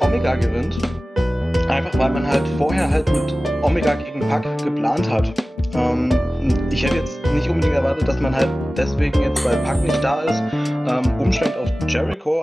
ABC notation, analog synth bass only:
X:1
M:4/4
L:1/16
Q:"Swing 16ths" 1/4=79
K:Ddor
V:1 name="Analog synth bass" clef=bass
E,,,4- E,,, z B,,, E,,3 B,,,2 _E,,2 _D,,2 | D,,4- D,, z A,, D,3 A,,2 z2 _E,,2 | E,,,4- E,,, z B,,, E,,3 B,,,2 _E,,2 _D,,2 | D,,4- D,, z A,, D,3 A,,2 z2 _E,,2 |]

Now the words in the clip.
Omega gewinnt. Einfach weil man halt vorher halt mit Omega gegen Pack geplant hat. Ähm, ich hätte jetzt nicht unbedingt erwartet, dass man halt deswegen jetzt, weil Pack nicht da ist, ähm, umschwenkt auf Jericho,